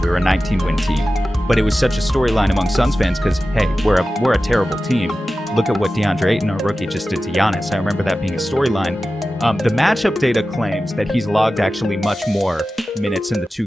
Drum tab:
CC |------------------------------------------------------------------------------------------------|------------------------------------------------------------------------------------------------|------------------------------------------------------------------------------------------------|------------------------------------------------------------------------------------------------|
HH |x-----------------------x-----------x-----------x-----------x-----------x-----------x-----------|x-----------x-----------x-----------------------x-----------x--x--x--x--x-----------o-----------|x-----------------------x-----------x-----------x-----------x-----------x-----------x-----------|x-----------x---x---x---x-----------------------x-----------x-----------x-----------o-----------|
SD |------------------------------------------------o-----------------------------r-----------------|------------------------------------------------o-----------------------------r-----------------|------------------------------------------------o-----------------------------r-----------------|------------------------------------r-----------o-----------------------------r-----------------|
BD |o-----------------o-----------------------------------------------------------------o-----------|------------o-----------------------o-----------------------o-----------------------------------|o-----------------o-----------------------------------------------------------------o-----------|------------------------------------------------------------------------------------------------|

CC |------------------------------------------------------------------------------------------------|------------------------------------------------------------------------------------------------|------------------------------------------------------------------------------------------------|------------------------------------------------------------------------------------------------|
HH |x-----------x-----------x-----------x-----x-----x-----------x-----------x-----------x-----------|x-----------x-----------x-----------x-----------x-----------x-----------x-----------x-----------|x-----------x-----------x-----------x-----x-----x-----------x-----------x-----------x-----------|------------------------------------------------------------------------------------------------|
SD |------------------------------------------------------------------------------------------------|------------------------------------------------------------------------------------------------|------------------------------------------------------------------------------------------------|------------------------------------------------------------------------------------------------|
BD |------------------------------------------------------------------------------------------------|------------------------------------------------------------------------------------------------|------------------------------------------------------------------------------------------------|------------------------------------------------------------------------------------------------|

CC |x-----------------------------------------------------------------------------------------------|
HH |x-----------x-----------x-----------x-----x-----x-----------x-----------x-----------x-----------|
SD |------------------------------------------------o-----------------------------------------------|
BD |------------------------------------------------------------------------------------------------|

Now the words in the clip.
We were a 19 win team, but it was such a storyline among Suns fans because hey, we're a we're a terrible team. Look at what DeAndre Ayton, our rookie, just did to Giannis. I remember that being a storyline. Um, the matchup data claims that he's logged actually much more minutes in the two